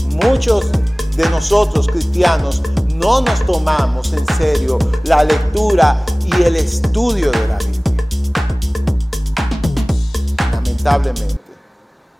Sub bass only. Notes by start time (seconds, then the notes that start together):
Already playing: C#2
0.48 C#2
0.61 C#2
0.99 G#1
1.38 G#1
1.50 G#1
2.01 C#2
2.52 C#2
2.65 C#2
3.03 G#1
3.41 C#2
3.53 B1
4.04 C#2
4.55 C#2
4.68 C#2
5.06 G#1
5.44 C#2
5.57 B1
6.08 C#2
6.59 C#2
6.72 C#2
7.09 G#1
7.48 C#2
7.60 B1
8.11 C#2
8.62 C#2
8.75 C#2
9.13 G#1
9.51 G#1
9.64 B1
10.14 C#2
10.65 C#2
10.78 C#2
11.16 G#1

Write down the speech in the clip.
Muchos de nosotros cristianos no nos tomamos en serio la lectura y el estudio de la Biblia. Lamentablemente.